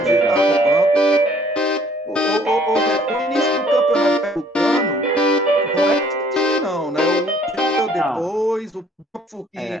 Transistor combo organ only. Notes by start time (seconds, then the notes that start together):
0.35 D4 G4 B4
0.95 D4 G4 B4
1.56 D#4 G4 C5
2.15 D#4 G4 D#5
2.75 D#4 G4 C5
3.35 D#4 G4 C5
3.95 D4 F4 A#4
4.55 D4 F4 A#4
5.16 D4 G4 B4
5.77 D4 G4 B4
6.36 D#4 G4 C5
6.98 D#4 G4 C5
7.57 D#4 G4 C5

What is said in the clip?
O Django estava no banco. O, o, o, o, início do campeonato pernambucano não é esse time, não, né? O entrou depois, o próprio, é.